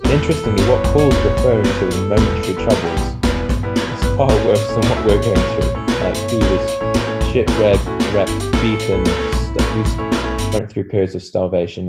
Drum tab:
HH |x-x-x-xxx-x-x-x-|x-x-x-x-x-x-x-x-|x-x-x-xxx-x-x-xx|x-x-x-x-x-x-x-xx|
SD |o---o---o---o---|o---oo--o---o---|o---o---o---o---|o---o---o---o---|
BD |o-----o-o-o-----|o-----o-o-o---o-|o-----o-o-o-----|o-----o-o-o-----|

HH |x-x-x-x-x-x-x-xx|
SD |o---oo--o---o---|
BD |o-----o-o-o-----|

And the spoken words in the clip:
And interestingly, what Paul's referring to as momentary troubles is far worse than what we're going through. Like he was shipwrecked, wrecked, beaten, st- went through periods of starvation.